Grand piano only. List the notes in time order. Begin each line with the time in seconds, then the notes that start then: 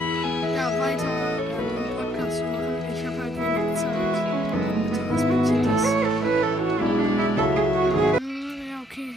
Already playing: E2
0.05 E4
0.24 B3
0.42 E2
0.81 B3
1.00 A1
1.20 C#4
1.39 E4 A4
1.58 B1
1.78 B3
1.98 D#4 A4
2.18 E2
2.38 E4
2.59 B3
2.79 E2
2.99 E4
3.19 B3
3.37 E1 E2
3.95 B3 E4 G#4
4.53 F#1 F#2 B3 D#4 A4
5.09 G#1 G#2 B3 E4 B4
5.67 A1 A2
6.23 C#4 E4 A4
6.81 B1 B2 D4 E4 G#4
7.37 C#2 C#3 C#4 E4 A4
7.95 G#1 G#2